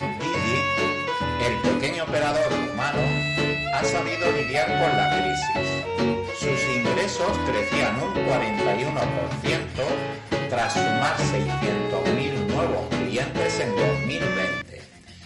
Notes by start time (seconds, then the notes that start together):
Already playing: F#1 A4
0.20 B4, snare
0.33 F#1 B2 F#3 A3 D4 F#4 C#5, brush sweep, kick
0.77 B2 F#3 A3 D4 F#4, snare, hi-hat pedal
1.07 B4, snare
1.20 E1 E3 B3 D4 G#4, brush sweep, kick
1.63 E3 B3 D4 G#4, snare, hi-hat pedal
2.07 B1 E3 B3 D4 G#4, brush sweep, kick
2.37 D5
2.50 E3 B3 D4 G#4, snare, hi-hat pedal
2.81 E5
2.93 D2 D3 F3 B3 D4 A4 E5, brush sweep, kick
3.37 D3 F3 B3 D4 A4, snare, hi-hat pedal
3.67 F5
3.80 A1 C#3 E3 A3 C#4 A4 C#5, brush sweep, kick
4.11 E5
4.24 C#3 E3 A3 C#4 A4, snare, hi-hat pedal
4.54 F#5
4.68 D2 D3 F#3 A3 C#4 F#4 F#5, brush sweep, kick
5.11 D3 F#3 A3 C#4 F#4, snare, hi-hat pedal
5.42 A5
5.54 F#2 C#3 E3 A#3 C#4 F#4 E5, brush sweep, kick
5.85 A#4
5.98 C#3 E3 A#3 C#4 F#4, snare, hi-hat pedal
6.28 C#5, snare
6.42 B1 B2 F#3 A3 D4 F#4 C#5, brush sweep, kick
6.84 B2 F#3 A3 D4 F#4 B4, snare, hi-hat pedal
7.13 B4, snare
7.27 E2 E3 B3 D4 G#4, brush sweep, kick
7.57 C#5
7.71 E3 B3 D4 G#4, snare, hi-hat pedal
8.01 B4
8.14 A1 C#3 E3 A3 C#4 F#4 A4, brush sweep, kick
8.57 C#3 E3 A3 C#4 F#4, hi-hat pedal, mid tom
8.87 mid tom
9.01 E1 C#3 E3 A3 C#4 F#4, mid tom
9.31 mid tom
9.44 C#3 E3 A3 C#4 F#4, snare, hi-hat pedal
9.75 kick, crash
9.88 A1 C#3 E3 A3 C#4 G#4, brush sweep, kick, snare
10.31 G#1 C#3 E3 A3 C#4 G#4, kick, snare, hi-hat pedal
10.62 G#5
10.75 A1 D3 F#3 A3 C#4 F#4 F#5, brush sweep, kick, snare
11.04 D5
11.18 C#2 D3 F#3 A3 C#4 F#4 A4, kick, snare, hi-hat pedal
11.48 F#4, snare
11.61 B1 B2 F#3 A3 D#4 F#4 G#4, brush sweep, kick, snare
12.05 F#1 B2 F#3 A3 D#4 F#4, kick, snare, hi-hat pedal
12.35 snare
12.48 E1 E3 B3 D4 G#4, brush sweep, kick, snare
12.91 B1 E3 B3 D4 G#4, kick, snare, hi-hat pedal
13.21 snare
13.34 A1 B2 E3 A3 C#4 A4, brush sweep, kick, snare
13.64 B4
13.77 C#2 B2 E3 A3 C#4 A4, kick, snare, hi-hat pedal
13.81 C#5
14.07 D5, muted upright bass stroke
14.20 B1 B2 F#3 A3 D4 F#4, brush sweep, kick, snare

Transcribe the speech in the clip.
Digi, el pequeño operador rumano, ha sabido lidiar con la crisis sus ingresos crecían un 41% tras sumar 600.000 nuevos clientes en 2020,